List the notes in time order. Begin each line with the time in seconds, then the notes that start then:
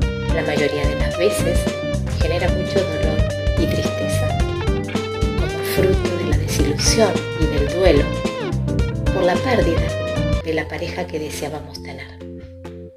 Already playing: D3 D#3 C4
0.01 C2 C3 A#4 C5, kick, closed hi-hat
0.29 D#3 A#3 D4 C5, kick, closed hi-hat
0.46 A#3 D4, closed hi-hat
0.57 A#3 D4, snare
0.73 C3, closed hi-hat
0.83 D#3 A#3 D4, muted picked electric bass stroke, kick, closed hi-hat
1.00 D2 D5, kick, closed hi-hat
1.11 D#5, closed hi-hat
1.28 snare
1.38 A#1 D#3 A#3 D4 D5, closed hi-hat
1.55 kick, snare, closed hi-hat
1.67 snare
1.82 D#3 A#3 D4
1.93 C2, closed hi-hat
2.10 E1 C3, snare, closed hi-hat
2.20 F1 A3 G4 C5, kick, closed hi-hat
2.38 snare
2.48 D#3 G3 A3 D4 D5, kick, closed hi-hat
2.65 A3 D4, snare, closed hi-hat
2.76 A3 D4, snare
2.93 closed hi-hat
3.03 D#3 G3 A3 D4, muted picked electric bass stroke, kick, closed hi-hat
3.19 A1 D#5, kick, closed hi-hat
3.30 D5, closed hi-hat
3.46 kick, closed hi-hat
3.57 F1 D#3 G3 A3 D4 D#5, kick, snare, closed hi-hat
3.74 snare, closed hi-hat
3.85 snare
4.01 D#3 G3 A3 D4, closed hi-hat
4.12 G1, snare, closed hi-hat
4.29 E1 F5, closed hi-hat
4.39 F1 C4 F4, kick, closed hi-hat
4.56 closed hi-hat
4.62 A4
4.67 D#3 G3 A3 D4 G4, kick, closed hi-hat
4.84 A3 D4, closed hi-hat
4.95 A3 D4 A4, snare
5.11 closed hi-hat
5.21 D#3 G3 A3 D4, muted picked electric bass stroke, kick, snare, closed hi-hat
5.38 G1 G4, kick, closed hi-hat
5.49 closed hi-hat
5.66 snare, closed hi-hat
5.76 F1 D#3 G3 A3 D4, closed hi-hat
5.93 kick, snare, closed hi-hat
6.03 F4, snare
6.20 D#3 G3 A3 D4, closed hi-hat
6.32 G1, kick, closed hi-hat
6.48 B1, snare, closed hi-hat
6.59 C2 C3 D4 G4 A#4, kick, closed hi-hat
6.77 snare
6.86 D#3 A#3 D4 A#4, kick, closed hi-hat
7.04 A#3 D4, snare, closed hi-hat
7.14 A#3 D4, snare
7.31 C3, closed hi-hat
7.42 D#3 A#3 D4, muted picked electric bass stroke, kick, closed hi-hat
7.57 D2 C5, kick, closed hi-hat
7.68 D5, closed hi-hat
7.86 kick
7.96 A#1 D#3 A#3 D4 C5, kick, snare, closed hi-hat
8.13 snare, closed hi-hat
8.25 snare
8.40 D#3 A#3 D4, closed hi-hat
8.51 C2 C3, closed hi-hat
8.67 B1 D#3 A#3 D4, closed hi-hat
8.79 C2 A#4 C5, kick, closed hi-hat
8.95 closed hi-hat
9.06 D#3 A#3 D4 C5, kick, closed hi-hat
9.22 A#3 D4, closed hi-hat
9.34 A#3 D4, snare
9.50 C3
9.61 D#3 A#3 D4, muted picked electric bass stroke, kick, snare, closed hi-hat
9.77 D2 D5, kick, closed hi-hat
9.89 D#5, closed hi-hat
10.06 snare
10.16 A#1 D#3 A#3 D4 D5, closed hi-hat
10.32 kick, snare, closed hi-hat